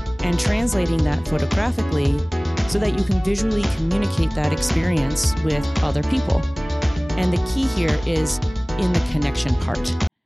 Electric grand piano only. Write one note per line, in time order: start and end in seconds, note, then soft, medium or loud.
0.19 0.49 B3 medium
0.19 0.49 D#4 medium
0.19 0.49 F#4 medium
0.19 0.49 A4 loud
0.72 1.22 B3 medium
0.72 1.22 E4 medium
0.72 1.22 F#4 medium
0.72 1.22 G#4 loud
1.25 1.75 B3 medium
1.25 1.75 E4 medium
1.25 1.75 F#4 medium
1.25 1.75 G#4 medium
1.79 2.08 B3 medium
1.79 2.08 E4 medium
1.79 2.08 F#4 medium
1.79 2.08 G#4 medium
2.32 2.42 B3 loud
2.32 2.42 E4 medium
2.32 2.42 F#4 medium
2.32 2.42 G#4 loud
2.45 2.82 B3 medium
2.45 2.82 E4 medium
2.45 2.82 F#4 medium
2.45 2.82 G#4 medium
2.85 3.03 B3 medium
2.85 3.03 E4 medium
2.85 3.03 F#4 medium
2.85 3.03 G#4 medium
3.38 3.88 C#4 medium
3.38 3.88 F#4 medium
3.38 3.88 A4 medium
3.38 3.88 C#5 medium
3.91 4.21 C#4 medium
3.91 4.21 F#4 medium
3.91 4.21 A4 medium
3.91 4.21 C#5 loud
4.44 4.74 C#4 medium
4.44 4.74 F#4 medium
4.44 4.74 A4 medium
4.44 4.74 C#5 loud
4.97 5.47 A3 loud
4.97 5.47 D4 medium
4.97 5.47 E4 medium
4.97 5.47 A4 loud
5.50 6.00 D3 medium
5.50 6.00 A3 medium
5.50 6.00 E4 medium
5.50 6.00 A4 medium
6.03 6.33 A3 medium
6.03 6.33 D4 medium
6.03 6.33 E4 medium
6.03 6.33 A4 loud
6.56 6.86 A3 medium
6.56 6.86 D4 medium
6.56 6.86 E4 medium
6.56 6.86 A4 loud
7.09 7.59 B3 medium
7.09 7.59 D#4 medium
7.09 7.59 F#4 medium
7.09 7.59 A4 loud
7.63 8.13 B3 medium
7.63 8.13 D#4 medium
7.63 8.13 F#4 medium
7.63 8.13 A4 medium
8.16 8.45 B3 medium
8.16 8.45 D#4 medium
8.16 8.45 F#4 medium
8.16 8.45 A4 loud
8.69 8.98 B3 medium
8.69 8.98 D#4 medium
8.69 8.98 F#4 medium
8.69 8.98 A4 loud
9.22 9.72 B3 loud
9.22 9.72 E4 medium
9.22 9.72 F#4 medium
9.22 9.72 G#4 loud
9.75 10.07 B3 medium
9.75 10.07 E4 medium
9.75 10.07 F#4 medium
9.75 10.07 G#4 medium